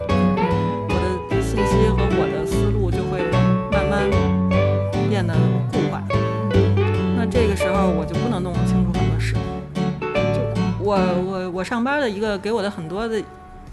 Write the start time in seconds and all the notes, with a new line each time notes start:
0.09 F#2 E3 B3 D4 G#4 C#5
0.37 G#4 B4, muted upright bass stroke
0.51 G#2 E3 B3 D4 G#4
0.89 E2 E3 B3 D4 G#4 B4
1.30 A1 E3 G3 C#4 E4 G4 A4
1.57 G4 B4
1.70 B1 E3 G3 C#4 E4 A4
1.98 F#4 A4
2.10 C#2 E3 G3 C#4 E4 G4 A4
2.51 A1 E3 G3 C#4 E4 A4
2.92 D2 D3 F#3 A3 C#4 F#4
3.18 F#4 A4, muted upright bass stroke
3.32 B1 D3 F#3 A3 C#4 F#4 A4 C#5
3.59 muted upright bass stroke
3.72 C#2 D3 F#3 A3 C#4 F#4 A4 D5
3.99 G4 B4
4.12 F#2 D3 F#3 A3 C#4 F#4 A4 C#5
4.51 G2 D3 F#3 B3 D4 G4 B4 D5
4.92 A2 D3 F#3 B3 D4 G4
5.33 B2 D3 F#3 B3 D4 G4
5.72 G2 D3 F#3 B3 D4 G4
6.10 A2 E3 G3 C#4 E4 A4 C#5
6.51 G2 E3 G3 C#4 E4 G4 A4 B4
6.77 F#4 A4
6.94 F#2 E3 G3 C#4 E4 A4
7.34 E2 E3 G3 C#4 E4 G4 A4
7.60 A4 D5
7.74 D2 D3 F#3 A3 C#4 F#4
8.14 C#2 D3 F#3 A3 C#4 F#4
8.54 B1 D3 F#3 A3 C#4 F#4
8.94 A1 D3 F#3 A3 C#4 F#4
9.34 D2 D3 F#3 A3 C#4 F#4
9.75 D3 F#3 A3 C#4 F#4
10.02 F#4 A4
10.15 A1 D3 F#3 A3 C#4 F#4 A4 D5
10.55 D3 F#3 A3 C#4 F#4
10.95 D2 D3 F#3 A3 C#4 F#4